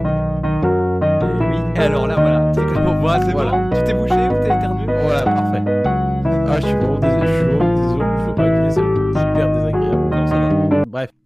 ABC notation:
X:1
M:4/4
L:1/8
Q:1/4=155
K:G#m
V:1 name="Grand piano"
[D,Dd]2 [D,Dd] [F,FA]2 [D,Dd] [F,FA] [E,Ee]- | [E,Ee] [G,GA]2 [D,Dd]2 [=G,=GA] [D,Dd]2 | [F,Ff]2 [F,Ff] [B,Bd]2 [F,Ff] [B,Bd] [F,Ff]- | [F,Ff] [B,Bd]2 [F,Ff]2 [B,Bd] [F,Ff]2 |
[K:C#m] [E,Ee]2 [G,GB]2 [E,Ee] [E,Ee]2 [^E,^E^e]- | [^E,^E^e] [G,G^A]2 [=E,=E=e]2 [=G,=G=A]2 [D,Dd] | [D,Dd]2 [F,FG]2 [D,Dd] [D,Dd]2 [=D,=D=d] |]
V:2 name="Fingered electric bass" clef=bass
B,,,3 F,,3 A,,,2- | A,,,3 D,,3 G,,,2- | G,,,3 B,,,3 G,,,2- | G,,,3 G,,3 C,,2- |
[K:C#m] C,,3 G,,,3 ^A,,,2- | ^A,,,3 =A,,,2 A,,, G,,,2- | G,,,3 D,,3 =G,,2 |]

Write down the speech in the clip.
Et oui, et alors là, voilà, très clairement, voilà, c'est bon? Tu t'es bouché ou t'as éternué ou Voilà, parfait ah, je suis vraiment, je suis vraiment désolé. En plus, je dois parler du ça va être hyper désagréable. Non, ça va. Bref.